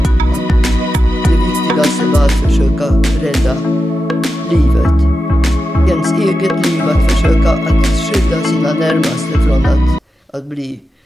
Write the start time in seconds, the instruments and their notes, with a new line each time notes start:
0.05 808-style bass B1, marimba F#3 B3 D#4 F#4, string section F#4 B4 D#5 B5, kick, closed hi-hat
0.20 high woodblock
0.34 cabasa
0.49 808-style bass A1, marimba F#3 B3 D#4 F#4, kick
0.65 snare, closed hi-hat
0.94 808-style bass B1, marimba F#3 B3 D#4 F#4, kick, cabasa, high woodblock
1.24 marimba F#3 B3 D#4 F#4, kick, closed hi-hat
1.55 cabasa
1.69 marimba F#3 B3 D#4 F#4, cross-stick, high woodblock
1.84 snare, closed hi-hat
1.99 marimba F#3 B3 D#4 F#4
2.15 808-style bass G#1, cabasa
2.30 snare
2.44 808-style bass A1, marimba E3 A3 C#4 E4, string section A4 C#5 E5 C#6
2.89 808-style bass G#1, marimba E3 A3 C#4 E4
3.05 snare
3.34 808-style bass A1, marimba E3 A3 C#4 E4, snare
3.64 marimba E3 A3 C#4 E4
4.09 marimba E3 A3 C#4 E4, cross-stick
4.24 snare
4.54 808-style bass B1, marimba E3 A3 C#4 E4
4.85 808-style bass C#2, marimba E3 G#3 C#4 E4, string section G#4 C#5 E5
5.29 808-style bass B1, marimba E3 G#3 C#4 E4
5.45 snare
5.74 808-style bass C#2, marimba E3 G#3 C#4 E4
6.04 marimba E3 G#3 C#4 E4
6.50 marimba E3 G#3 C#4 E4, cross-stick
6.64 snare
6.80 marimba E3 G#3 C#4 E4
6.95 808-style bass G#1
7.10 snare
7.24 808-style bass A1, marimba E3 A3 C#4 E4, string section A4
7.69 808-style bass G#1, marimba E3 A3 C#4 E4
7.85 snare
8.14 808-style bass A1, marimba E3 A3 C#4 E4, snare
8.44 marimba E3 A3 C#4 E4
8.89 marimba E3 A3 C#4 E4, cross-stick
9.04 snare
9.34 808-style bass A1, marimba E3 A3 C#4 E4
9.64 808-style bass B1, marimba D#3 F#3 B3 D#4, string section F#4 B4 D#5 B5